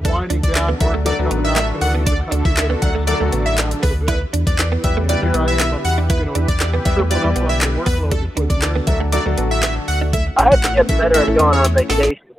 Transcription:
<<
  \new Staff \with { instrumentName = "Digital synth lead" } { \time 4/4 \key d \major \tempo 4 = 119 a'16 r8 d''8 r16 e''16 r16 d''16 r8 e''16 e''16 r16 fis''16 r16 | d''16 r8 e''8 r16 fis''16 r16 d''16 r8 e''16 r8 b'16 r16 | b'16 r8 d''8 r16 e''16 r16 d''16 r8 e''16 e''16 r16 fis''16 r16 | b'16 r8 d''8 r16 e''16 r16 d''16 r8 e''16 r8 b'16 r16 |
a'16 r8 d''8 r16 e''16 r16 d''16 r8 e''16 e''16 r16 fis''16 r16 | e''16 r8 fis''8 r16 e''16 r16 e''16 r8 cis''16 r8 a'16 r16 | }
  \new Staff \with { instrumentName = "Analog synth pad" } { \time 4/4 \key d \major <d d' fis' a'>1~ | <d d' fis' a'>1 | <e e' g' b'>1~ | <e e' g' b'>1 |
<d d' fis' a'>1 | <a cis' e'>1 | }
  \new Staff \with { instrumentName = "Grand piano" } { \time 4/4 \key d \major r4. <fis a d' fis' a'>16 r16 <fis a d' fis' a'>16 <fis a d' fis' b'>4~ <fis a d' fis' b'>16 r8 | r4. <fis a d' fis' a'>16 r16 <fis a d' fis' a'>16 <fis a d' fis' a'>4~ <fis a d' fis' a'>16 r8 | r4. <g b e' g' b'>16 r16 <g b e' g' b'>16 <g b e' g' b'>4~ <g b e' g' b'>16 r8 | r4. <g b e' g' b'>16 r16 <g b e' g' b'>16 <g b e' g' d''>4~ <g b e' g' d''>16 r8 |
r4. <fis a d' fis' a'>16 r16 <fis a d' fis' a'>16 <fis a d' fis' a'>4~ <fis a d' fis' a'>16 r8 | r4. <e a cis' e' a'>16 r16 <e a cis' e' a'>16 <e a cis' e' a'>4~ <e a cis' e' a'>16 r8 | }
  \new Staff \with { instrumentName = "Clean electric guitar" } { \time 4/4 \key d \major d'16 r16 d'16 r8 b16 r16 a16 r16 a16 b16 r16 a16 r8 b16 | d'16 r16 d'16 r8 b16 r16 a16 r16 a16 b16 r8. b16 r16 | e'16 r16 d'16 r8 b16 r16 a16 r16 g16 b16 r16 b16 r8 d'16 | e'16 r16 d'16 r8 b16 r16 a16 r16 g16 b16 r8. b16 r16 |
d'16 r16 d'16 r8 b16 r16 a16 r16 a16 b16 r16 b16 r8 d'16 | a16 r16 cis'16 r8 b16 r16 a16 r16 a16 b16 r8. b16 r16 | }
  \new Staff \with { instrumentName = "Sub bass" } { \clef bass \time 4/4 \key d \major e,8 d,16 d,8. d,8. d,16 a,,4 d,8~ | d,8 d,16 d,8. d,8. d,16 a,,4 d,8~ | d,8 e,16 e,8. e,8. e,16 b,,4 e,8~ | e,8 e,16 e,8. e,8. e,16 b,,4 e,8~ |
e,8 d,16 d,8. d,8. d,16 a,,4 d,8~ | d,8 a,,16 a,,8. a,,8. a,,16 e,4 a,,8 | }
  \new DrumStaff \with { instrumentName = "Drums" } \drummode { \time 4/4 <hh bd>8 hh16 <hh bd>16 <hc hh sn>8 <hh bd>8 hh8 hh8 <hc hh sn>8 hho8 | <hh bd>8 hh16 bd16 <hc hh sn>8 <hh bd>8 hh8 hh8 <hc hh sn>16 hh16 <hho bd>8 | <hh bd>8 hh16 <hh bd>16 <hc hh sn>8 <hh bd>8 hh8 hh8 <hc hh sn>8 hho8 | <hh bd>8 hh16 <hh bd>16 <hc hh sn>8 <hh bd>8 hh8 hh8 <hc hh sn>8 <hho bd>8 |
<hh bd>8 hh16 <hh bd>16 <hc hh sn>8 <hh bd>8 hh8 hh8 <hc hh sn>8 hho8 | <hh bd>8 hh16 bd16 <hc hh sn>8 <hh bd>8 hh8 hh8 <hh sn>16 hh16 <hho sn>16 sn16 | }
>>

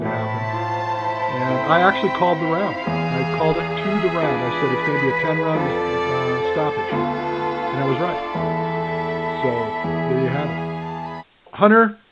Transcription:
<<
  \new Staff \with { instrumentName = "Violin" } { \time 6/8 \key a \minor \tempo 4. = 43 a''4. g''4 f''8~ | f''4 e''8 d''4 b'8 | d''4 c''8 b'4 d''8 | e''4.~ e''16 gis''16 f''16 gis''16 a''16 b''16 | }
  \new Staff \with { instrumentName = "Violin" } { \time 6/8 \key a \minor c''2. | gis'2. | a'2.~ | a'4. gis'4. | }
  \new Staff \with { instrumentName = "Cello" } { \time 6/8 \key a \minor e'8 f'8 e'2 | gis'4. b'4. | a'4. f'4. | e'2~ e'16 r8. | }
  \new Staff \with { instrumentName = "Grand piano" } { \time 6/8 \key a \minor a,4. <c' e' a'>4. | e,4. <d' f' gis'>4. | <f, c' f' a'>4. <d, b f' a'>4. | <e, b e' a'>4. <e, b e' gis'>4. | }
>>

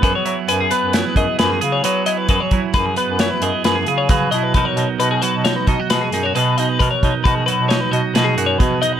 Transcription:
<<
  \new Staff \with { instrumentName = "Clean electric guitar" } { \time 5/4 \key b \major \tempo 4 = 133 b'16 cis''8 r16 b'16 gis'16 b'8 cis''16 b'16 dis''8 b'16 gis'8 cis''16 b'8 dis''16 b'16 | b'16 cis''8 r16 b'16 gis'16 b'8 cis''16 b'16 dis''8 b'16 gis'8 cis''16 b'8 dis''16 b'16 | b'16 cis''8 r16 b'16 gis'16 b'8 cis''16 b'16 dis''8 b'16 gis'8 cis''16 b'8 dis''16 b'16 | b'16 cis''8 r16 b'16 gis'16 b'8 cis''16 b'16 dis''8 b'16 gis'8 cis''16 b'8 dis''16 b'16 | }
  \new Staff \with { instrumentName = "Clean electric guitar" } { \time 5/4 \key b \major << { <b gis'>8 e'8 gis'4 e'8 gis'8 gis'8 gis'8 gis'8 e'8 | gis'8 e'8 gis'4 e'8 gis'8 gis'8 gis'8 gis'8 e'8 | <fis dis' fis' ais'>8 dis'8 fis'4 dis'8 dis'16 fis'16 gis'8 dis'16 fis'16 gis'8 dis'8 | ais'8 dis'8 fis'4 dis'8 fis'8 gis'8 fis'8 gis'8 dis'8 | } \\ { fis4. b2~ b8 fis4 | fis4. b2~ b8 fis4 | b,4. fis2~ fis8 b,4 | b,4. fis2~ fis8 b,4 | } >> }
  \new Staff \with { instrumentName = "Bass clarinet" } { \clef bass \time 5/4 \key b \major fis,16 r16 fis16 r16 fis,8 r16 fis,8 r16 fis,16 r16 fis,8 cis8 fis8 r8 | fis,16 r16 fis16 r16 fis,8 r16 fis,8 r16 fis,16 r16 fis,8 cis8 cis8 b,8 | b,16 r16 b,16 r16 b,8 r16 b,8 r16 b,16 r16 b,8 fis,8 b,8 b,16 r16 | b,16 r16 b,16 r16 b,8 r16 b,8 r16 b,16 r16 b,8 fis,8 b,8 r8 | }
  \new DrumStaff \with { instrumentName = "Drums" } \drummode { \time 5/4 <hh bd>8 hh8 hh8 hh8 <hh sn>8 <hh bd>8 <hh sn>8 hh8 hh8 hh8 | <hh bd>8 <hh bd>8 <hh bd sn>8 hh8 <hh sn>8 hh8 <hh sn>8 hh8 <hh bd sn>8 hh8 | <hh bd>8 hh8 hh8 hh8 <hh sn>8 <hh bd>8 <hh sn>8 <hh sn>8 hh8 hh8 | <hh bd>8 <hh bd>8 <hh bd>8 hh8 <hh sn>8 hh8 <hh sn>8 hh8 <hh bd>8 hh8 | }
>>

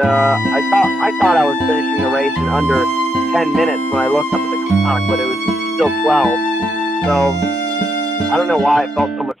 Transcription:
<<
  \new Staff \with { instrumentName = "Violin" } { \time 12/8 \key a \minor \tempo 4. = 51 b''4. a''4. c'''4. c'''4. | cis'''4. a''4. f''2~ f''8 r8 | }
  \new Staff \with { instrumentName = "Nylon-string guitar" } { \time 12/8 \key a \minor a,8 <c' e'>8 <c' e'>8 <c' e'>8 <c' e'>8 <c' e'>8 e,8 <c' e'>8 <c' e'>8 <c' e'>8 <c' e'>8 <c' e'>8 | g,8 <a e'>8 <a e'>8 <a e'>8 <a e'>8 <a e'>8 f,8 <a d'>8 <a d'>8 <a d'>8 <a d'>8 <a d'>8 | }
>>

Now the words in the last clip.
uh, I thought I thought I was finishing the race in under 10 minutes when I looked up at the clock, but it was still 12. So I don't know why it felt so much